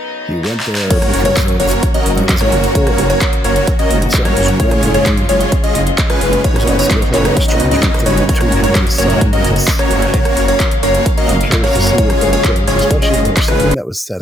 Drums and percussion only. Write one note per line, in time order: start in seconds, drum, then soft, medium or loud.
0.44 snare medium
0.60 snare medium
0.75 snare loud
0.91 kick loud
0.91 closed hi-hat loud
0.91 crash loud
1.02 cross-stick medium
1.02 closed hi-hat soft
1.14 open hi-hat loud
1.25 closed hi-hat soft
1.37 kick loud
1.37 clap loud
1.37 closed hi-hat medium
1.48 closed hi-hat soft
1.60 open hi-hat medium
1.71 closed hi-hat soft
1.83 kick loud
1.83 closed hi-hat loud
1.94 closed hi-hat soft
2.06 open hi-hat loud
2.17 closed hi-hat soft
2.29 kick loud
2.29 clap loud
2.29 closed hi-hat loud
2.41 cross-stick medium
2.41 closed hi-hat soft
2.52 open hi-hat medium
2.64 closed hi-hat soft
2.75 kick loud
2.75 closed hi-hat loud
2.87 cross-stick medium
2.87 closed hi-hat soft
2.98 open hi-hat loud
3.10 closed hi-hat soft
3.21 kick loud
3.21 clap loud
3.21 closed hi-hat medium
3.33 closed hi-hat soft
3.44 open hi-hat loud
3.56 closed hi-hat soft
3.67 kick loud
3.67 closed hi-hat medium
3.79 closed hi-hat soft
3.91 open hi-hat loud
4.02 closed hi-hat soft
4.14 kick loud
4.14 clap loud
4.14 closed hi-hat loud
4.25 cross-stick medium
4.25 closed hi-hat soft
4.37 open hi-hat loud
4.48 closed hi-hat soft
4.60 kick loud
4.60 closed hi-hat medium
4.71 cross-stick medium
4.71 closed hi-hat soft
4.83 open hi-hat loud
4.94 closed hi-hat soft
5.06 kick loud
5.06 clap loud
5.06 closed hi-hat medium
5.17 closed hi-hat soft
5.29 open hi-hat loud
5.41 closed hi-hat soft
5.52 kick loud
5.52 closed hi-hat medium
5.64 closed hi-hat soft
5.75 open hi-hat loud
5.87 closed hi-hat soft
5.98 kick loud
5.98 clap loud
5.98 closed hi-hat medium
6.10 cross-stick medium
6.10 closed hi-hat soft
6.21 open hi-hat loud
6.33 closed hi-hat soft
6.44 kick loud
6.44 closed hi-hat medium
6.56 cross-stick medium
6.56 closed hi-hat soft
6.67 open hi-hat loud
6.79 closed hi-hat soft
6.91 kick loud
6.91 clap loud
6.91 closed hi-hat medium
7.02 closed hi-hat soft
7.14 clap soft
7.14 open hi-hat loud
7.25 cross-stick medium
7.25 closed hi-hat soft
7.37 kick loud
7.37 closed hi-hat medium
7.48 closed hi-hat soft
7.60 open hi-hat loud
7.71 closed hi-hat soft
7.83 kick loud
7.83 clap loud
7.83 closed hi-hat medium
7.94 cross-stick medium
7.94 closed hi-hat soft
8.06 open hi-hat loud
8.17 closed hi-hat soft
8.29 kick loud
8.29 closed hi-hat medium
8.41 cross-stick medium
8.41 closed hi-hat soft
8.52 open hi-hat loud
8.64 closed hi-hat soft
8.75 kick loud
8.75 clap loud
8.75 closed hi-hat medium
8.87 closed hi-hat soft
8.98 open hi-hat medium
9.10 closed hi-hat soft
9.21 kick loud
9.21 closed hi-hat medium
9.33 closed hi-hat soft
9.44 open hi-hat loud
9.56 closed hi-hat soft
9.68 kick loud
9.68 clap loud
9.68 closed hi-hat medium
9.79 cross-stick medium
9.79 closed hi-hat soft
9.91 open hi-hat medium
10.02 closed hi-hat soft
10.14 kick loud
10.14 closed hi-hat medium
10.25 cross-stick medium
10.25 closed hi-hat soft
10.37 open hi-hat loud
10.48 closed hi-hat soft
10.60 kick loud
10.60 clap loud
10.60 closed hi-hat medium
10.71 closed hi-hat soft
10.83 open hi-hat medium
10.95 closed hi-hat soft
11.06 kick loud
11.06 closed hi-hat medium
11.18 closed hi-hat soft
11.29 open hi-hat loud
11.41 closed hi-hat soft
11.52 kick loud
11.52 clap loud
11.52 closed hi-hat medium
11.64 cross-stick medium
11.64 closed hi-hat soft
11.75 open hi-hat medium
11.87 closed hi-hat soft
11.98 kick loud
11.98 closed hi-hat loud
12.10 cross-stick medium
12.10 closed hi-hat soft
12.21 open hi-hat loud
12.33 closed hi-hat soft
12.44 kick loud
12.44 clap loud
12.44 closed hi-hat loud
12.56 closed hi-hat soft
12.68 open hi-hat medium
12.79 closed hi-hat soft
12.91 kick loud
12.91 closed hi-hat loud
13.02 closed hi-hat soft
13.14 open hi-hat loud
13.25 closed hi-hat soft
13.37 kick loud
13.37 clap loud
13.37 closed hi-hat loud
13.48 cross-stick medium
13.48 closed hi-hat soft
13.60 open hi-hat medium
13.71 closed hi-hat soft